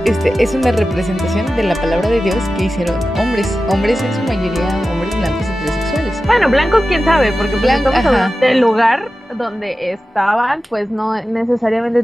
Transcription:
Already playing: analog synth pad E3 G3 E4 D5, viola G4
0.07 sub bass E2, grand piano D4, closed hi-hat
0.21 closed hi-hat
0.35 kick, closed hi-hat
0.63 sub bass E2, grand piano E4, closed hi-hat
0.77 closed hi-hat, mid tom
0.90 viola F#4, kick
1.19 sub bass E2, grand piano E4, viola E4, closed hi-hat
1.47 grand piano D4, viola D4, kick, closed hi-hat
1.75 sub bass E1, grand piano D4, closed hi-hat
2.03 analog synth pad A3, grand piano E4, viola E4, kick, closed hi-hat
2.31 sub bass A1, grand piano D4, closed hi-hat
2.45 closed hi-hat
2.59 kick, closed hi-hat
2.87 sub bass A1, grand piano E4, closed hi-hat
3.01 analog synth pad C5, closed hi-hat, mid tom
3.15 viola A4, kick
3.43 sub bass A1, grand piano E4, viola G4, closed hi-hat, mid tom
3.71 viola C4, grand piano D4, kick, closed hi-hat
3.99 sub bass A2, grand piano D4, closed hi-hat
4.27 grand piano E4, viola F#4, kick, closed hi-hat
4.56 sub bass A1, grand piano D4, closed hi-hat
4.70 closed hi-hat
4.84 viola E4, kick, closed hi-hat
5.11 sub bass A1, grand piano E4, closed hi-hat
5.26 closed hi-hat, mid tom
5.40 viola A4, kick
5.67 sub bass G1, grand piano E4, closed hi-hat
5.81 closed hi-hat
5.96 grand piano D4, kick, closed hi-hat
6.23 sub bass G1, analog synth pad G3, grand piano G3, viola D5, kick
6.28 grand piano B3 D4, analog synth pad D4
6.36 grand piano G4
6.68 analog synth pad F#5
6.76 analog synth pad B4

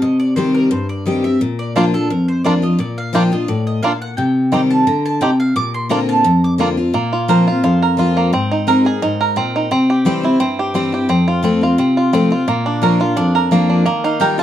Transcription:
0.02 steel-string acoustic guitar C3, mandolin D#5
0.20 mandolin D5
0.36 steel-string acoustic guitar D#3 G3 C4 G4, mandolin C5
0.54 mandolin A#4
0.71 steel-string acoustic guitar G2, mandolin C5
0.89 mandolin D5
1.06 steel-string acoustic guitar D#3 G3 C4 G4, mandolin D#5
1.24 steel-string acoustic guitar C4 G4, mandolin E5
1.41 steel-string acoustic guitar A#2
1.59 mandolin D5
1.76 steel-string acoustic guitar F3 A#3 D4 F4, five-string banjo A#3 D4 F4, mandolin C5
1.94 steel-string acoustic guitar D4 F4, mandolin A4
2.10 steel-string acoustic guitar F2, mandolin A#4
2.28 mandolin C5
2.44 steel-string acoustic guitar F3 A#3 D4 F4, five-string banjo A#3 D4 F4, mandolin D5
2.62 steel-string acoustic guitar D4 F4, mandolin D#5
2.79 steel-string acoustic guitar A#2, mandolin D5
2.98 mandolin F5
3.13 steel-string acoustic guitar F3 A#3 D4 F4, five-string banjo A#3 D4 F4, mandolin G5
3.32 steel-string acoustic guitar D4 F4, mandolin D#5
3.48 steel-string acoustic guitar A2, mandolin D5
3.67 mandolin D#5
3.83 steel-string acoustic guitar A#2, five-string banjo A#3 D4 F4, mandolin F5
4.02 mandolin F#5
4.17 steel-string acoustic guitar C3, mandolin G5
4.52 steel-string acoustic guitar D#3 G3 C4 G4, five-string banjo C4 D#4 G4
4.70 mandolin A5
4.87 steel-string acoustic guitar D3, mandolin A#5
5.06 mandolin A5
5.21 steel-string acoustic guitar C3, five-string banjo C4 D#4 G4, mandolin G5
5.40 mandolin F5
5.56 steel-string acoustic guitar A#2, mandolin D6
5.74 mandolin C6
5.89 steel-string acoustic guitar D3 A#3 C4 F4, five-string banjo A#3 D4 F4, mandolin A#5
6.09 mandolin A5
6.24 steel-string acoustic guitar F2, mandolin A#5
6.44 mandolin D6
6.58 steel-string acoustic guitar D3 A#3 C4 F4, five-string banjo A#3 D4 F4
6.77 steel-string acoustic guitar C4 F4
6.94 steel-string acoustic guitar A#2, five-string banjo A#3
7.13 five-string banjo F4
7.28 steel-string acoustic guitar F3 A#3 C4 F4, five-string banjo A#4, mandolin C5
7.47 steel-string acoustic guitar C4 F4, five-string banjo F4
7.64 steel-string acoustic guitar F2, five-string banjo F4, mandolin C5
7.82 five-string banjo A#4
7.97 steel-string acoustic guitar F3 A#3 C4 F4, five-string banjo F4
8.17 five-string banjo A#3
8.33 steel-string acoustic guitar G#2, five-string banjo C4
8.51 five-string banjo D#4
8.67 steel-string acoustic guitar G#3 C4 D#4 G#4, five-string banjo A#4
8.85 steel-string acoustic guitar D#4 G#4, five-string banjo G#4
9.02 steel-string acoustic guitar G#2, five-string banjo D#4
9.21 five-string banjo A#4
9.36 steel-string acoustic guitar A#2, five-string banjo C4
9.56 five-string banjo D#4
9.71 steel-string acoustic guitar C3, five-string banjo C4
9.90 five-string banjo G4
10.05 steel-string acoustic guitar E3 G3 C4 E4, five-string banjo C4, mandolin C5
10.23 steel-string acoustic guitar C4 E4, five-string banjo E4
10.40 steel-string acoustic guitar G2, five-string banjo C4, mandolin C5
10.59 five-string banjo G4
10.74 steel-string acoustic guitar E3 G3 C4 E4, five-string banjo C4
10.92 steel-string acoustic guitar C4 E4, five-string banjo G4
11.09 steel-string acoustic guitar F2, five-string banjo C4
11.28 five-string banjo F4
11.43 steel-string acoustic guitar F3 A3 C4 F4, five-string banjo C4
11.61 steel-string acoustic guitar C4 F4, five-string banjo F4
11.78 steel-string acoustic guitar C3, five-string banjo C4
11.97 five-string banjo F4
12.13 steel-string acoustic guitar F3 A3 C4 F4, five-string banjo C4
12.31 steel-string acoustic guitar C4 F4, five-string banjo F4
12.48 steel-string acoustic guitar A#2, five-string banjo A#3
12.66 five-string banjo D4
12.82 steel-string acoustic guitar F3 A#3 D4 F4, five-string banjo A#4, mandolin C#5
13.00 steel-string acoustic guitar D4 F4, five-string banjo F4
13.16 steel-string acoustic guitar F2, five-string banjo D4, mandolin D5
13.35 five-string banjo A#4
13.51 steel-string acoustic guitar F3 A#3 D4 F4, five-string banjo A#3
13.70 five-string banjo D4
13.86 steel-string acoustic guitar D#3, five-string banjo A#3
14.04 five-string banjo D#4, mandolin F5
14.20 steel-string acoustic guitar D#3 G3 D#4 F4, five-string banjo A#4, mandolin G5
14.38 steel-string acoustic guitar D#4 F4, five-string banjo F4, mandolin A5

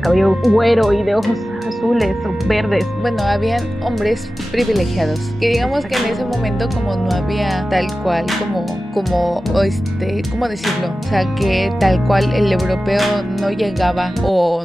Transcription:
Already playing: clean electric guitar C#3 F3 B3
0.03 fingered electric bass F#1, clean electric guitar F#2 C4, reed electric piano G#3 A#3, kick, closed hi-hat
0.07 reed electric piano C4 F4, flugelhorn C5
0.24 clean electric guitar A#3
0.43 clean electric guitar C4, closed hi-hat
0.62 clean electric guitar A#3, flugelhorn C#5
0.83 fingered electric bass G#1, clean electric guitar C4, flugelhorn A#4, kick, closed hi-hat
1.03 clean electric guitar F3
1.20 clean electric guitar F#2 C4, reed electric piano G#3 A#3 C4, closed hi-hat
1.25 reed electric piano F4, flugelhorn A#4, cross-stick
1.41 clean electric guitar A#3
1.61 clean electric guitar C4, closed hi-hat
1.81 clean electric guitar A#3
2.00 fingered electric bass D#2, clean electric guitar C4, kick, closed hi-hat
2.20 clean electric guitar F3
2.38 fingered electric bass G#1, clean electric guitar G#2 C4, reed electric piano F#3 A#3 C4, kick, closed hi-hat
2.43 reed electric piano D#4, flugelhorn C5
2.60 clean electric guitar A#3
2.79 clean electric guitar C4, closed hi-hat
2.99 clean electric guitar A#3
3.18 fingered electric bass F#1, clean electric guitar C4, kick, closed hi-hat
3.38 clean electric guitar F#3
3.56 clean electric guitar G#2 C4, reed electric piano F#3 A#3 C4, closed hi-hat
3.61 reed electric piano D#4
3.78 clean electric guitar A#3
3.98 clean electric guitar C4, closed hi-hat
4.17 clean electric guitar A#3
4.37 fingered electric bass D#2, clean electric guitar C4, snare, closed hi-hat
4.57 clean electric guitar F#3, snare
4.73 fingered electric bass G#1, clean electric guitar G#2, reed electric piano F#3 A#3 C4, kick, closed hi-hat, crash
4.79 reed electric piano F4
5.15 clean electric guitar F#3, closed hi-hat
5.54 clean electric guitar A#3, muted fingered electric bass stroke, kick, closed hi-hat
5.74 clean electric guitar C4
5.91 reed electric piano F#3 A#3 C4, clean electric guitar F#3, flugelhorn G#3, clap, closed hi-hat
5.97 reed electric piano G4
6.03 reed electric piano G#4
6.33 fingered electric bass A#1, flugelhorn C4, clean electric guitar F4, closed hi-hat
6.71 fingered electric bass G#1, flugelhorn A#3, clean electric guitar C4, kick, closed hi-hat
7.09 fingered electric bass C#2, clean electric guitar C#3, reed electric piano F3 G#3 A#3, kick, closed hi-hat
7.14 flugelhorn G#3, reed electric piano D#4
7.50 clean electric guitar G#3, closed hi-hat
7.89 clean electric guitar A#3, closed hi-hat
8.26 reed electric piano F3 G#3, clean electric guitar G#3, clap, closed hi-hat
8.31 reed electric piano A#3 D#4
8.68 clean electric guitar F4, closed hi-hat
9.06 clean electric guitar A#3, kick, closed hi-hat
9.44 fingered electric bass F#1, clean electric guitar F#2, reed electric piano E3 G#3 A#3, kick, closed hi-hat
9.49 reed electric piano D#4
9.85 clean electric guitar E3, closed hi-hat
10.24 clean electric guitar A#3, muted fingered electric bass stroke, kick, closed hi-hat
10.61 reed electric piano E3 G#3 A#3, clean electric guitar E3, flugelhorn G#3, clap, closed hi-hat
10.67 reed electric piano C#3
11.03 fingered electric bass G#1, flugelhorn C4, clean electric guitar C#4, closed hi-hat
11.23 clean electric guitar D#4
11.41 fingered electric bass F#1, clean electric guitar A#3, flugelhorn A#3, kick, closed hi-hat
11.79 fingered electric bass B1, clean electric guitar B2, reed electric piano F#3 A#3 C#4, flugelhorn G#3, kick, closed hi-hat
11.85 reed electric piano D4
11.91 reed electric piano D#4
12.20 clean electric guitar F#3, closed hi-hat
12.59 clean electric guitar A#3, kick, closed hi-hat
12.96 reed electric piano F#3 A#3, clean electric guitar F#3, closed hi-hat
13.01 reed electric piano C#4 F4, clap
13.38 clean electric guitar D#4, closed hi-hat
13.76 clean electric guitar G#3, kick, closed hi-hat
13.97 clean electric guitar A#3
14.13 fingered electric bass G#1, clean electric guitar G#2, reed electric piano F#3 A#3, flugelhorn A#3, kick, closed hi-hat
14.18 reed electric piano C4 F4

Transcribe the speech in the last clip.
cabello güero y de ojos azules o verdes. Bueno, habían hombres privilegiados. Que digamos que en ese momento como no había tal cual como como este, ¿cómo decirlo? O sea, que tal cual el europeo no llegaba o